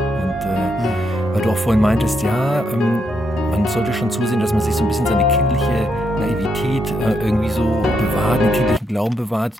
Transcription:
Already playing: double bass C#2, harp D#4 F4, accordion C#5
0.00 harp G#4
0.28 double bass G#1, accordion F5
0.56 harp D#4
0.84 double bass F#2, harp F#4, accordion C#5
1.12 accordion C5
1.40 harp G#4, accordion C5
1.68 double bass C#2, accordion C#5
1.96 harp D#4
2.24 double bass G#2, harp F#4, accordion D#5
2.52 accordion C#5
2.80 harp G#4, accordion C5
3.08 double bass D#2, accordion D#5
3.37 harp D#4
3.65 double bass G#2, harp F#4, accordion F5
3.93 accordion D#5
4.21 harp G#4, accordion G#4
4.49 double bass D#2
4.77 harp D#4
5.04 double bass C#2, harp F4, accordion C5
5.33 accordion C#5
5.60 harp G#4, accordion C5
5.88 double bass G#1, accordion A#4
6.17 harp D#4
6.44 double bass G#1, harp F#4, accordion G#4
7.00 accordion G#4, harp G#4
7.27 double bass D#2, accordion C5
7.56 harp D#4
7.82 double bass G#1, string section C3 G#3 F#4, french horn D#4, harp F#4, accordion C#5, frame drum
8.11 accordion C5
8.40 harp G#4, celesta C5, frame drum
8.67 double bass D#2, accordion D#5, frame drum

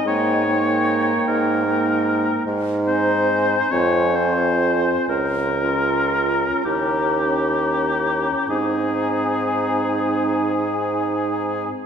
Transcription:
0.06 bassoon G#2, french horn A#3, clarinet D#4, oboe C#5, flute G5
0.47 french horn A#3, clarinet D#4, flute G5
1.27 bassoon G#2, oboe A#4
1.66 french horn A#3, clarinet D#4, flute G5
2.47 bassoon G#2
2.87 french horn C4, clarinet D#4, oboe C5, flute G#5
3.71 bassoon F2, french horn C4, clarinet F4, oboe C#5, flute G#5
4.15 french horn C4, clarinet F4, oboe C5, flute G#5
5.09 bassoon C#2, oboe A#4
5.56 french horn C#4, clarinet F4, flute A#5
6.65 bassoon D#2, french horn C#4, clarinet E4, oboe G4, flute A#5
7.26 french horn C#4, clarinet E4, flute A#5
8.48 bassoon G#2, french horn C4, clarinet D#4, oboe G#4, flute G#5

